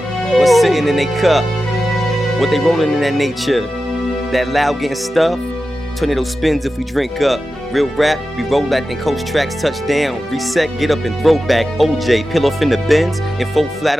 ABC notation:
X:1
M:4/4
L:1/16
Q:1/4=70
K:Em
V:1 name="Violin section"
f4 f12 | e8 ^d6- d z | g e g e g e g e g e g e g e g e | f ^d f d f d f d g e g e g e g e |]
V:2 name="Violin section"
c4 c12 | B8 B6- B z | B G B G B G B G B G B G B G B G | B A B A B A B A B G B G B G B G |]
V:3 name="Cello section"
F4 A4 B4- B G A F | G12 z4 | E2 F A G4 A6 G2 | F4 ^D4 E4 G4 |]
V:4 name="Viola section" clef=bass
F,4 F,12 | B,8 B,6- B, z | G, B, G, B, G, B, G, B, G, B, G, B, G, B, G, B, | B, A, B, A, B, A, B, A, E, G, E, G, E, G, E, G, |]
V:5 name="Double bass section" clef=bass
A,,,16 | B,,,8 B,,,8 | E,,,16 | F,,,8 G,,,8 |]